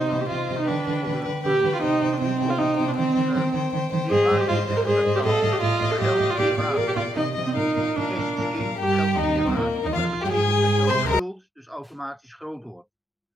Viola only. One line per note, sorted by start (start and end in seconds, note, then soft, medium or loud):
0.00 0.22 D#4 soft
0.21 0.28 G4 soft
0.29 0.58 F4 soft
0.58 0.69 D#4 soft
0.68 1.25 D4 soft
1.44 1.71 G4 medium
1.74 1.82 F4 medium
1.83 2.15 D#4 medium
2.13 2.20 D4 medium
2.20 2.51 C4 medium
2.49 2.60 F4 medium
2.58 2.87 D#4 medium
2.88 2.95 D4 medium
2.96 3.52 C4 medium
4.10 4.42 G#4 medium
4.40 4.48 G4 medium
4.48 4.56 F4 medium
4.77 4.81 A#4 medium
4.85 5.14 G#4 medium
5.15 5.19 G4 medium
5.23 5.54 A4 medium
5.52 5.61 G4 medium
5.61 5.93 F4 medium
5.91 6.00 A4 medium
6.00 6.32 G4 medium
6.30 6.38 F4 medium
6.39 6.47 G4 medium
6.70 6.78 G#4 medium
6.77 6.87 A#4 medium
6.88 6.92 G4 medium
6.96 7.04 F4 medium
7.16 7.24 D#4 medium
7.47 7.55 C4 medium
7.56 7.97 D#4 medium
7.96 8.58 D4 soft
8.79 9.16 G4 medium
9.18 9.49 D#4 medium
9.47 9.57 C4 soft
9.57 9.65 A#3 soft
9.86 9.89 D#4 medium
9.96 10.25 F4 medium
10.23 10.32 G4 medium
10.32 10.91 G#4 medium
10.89 11.08 C5 medium
11.09 11.19 G#3 soft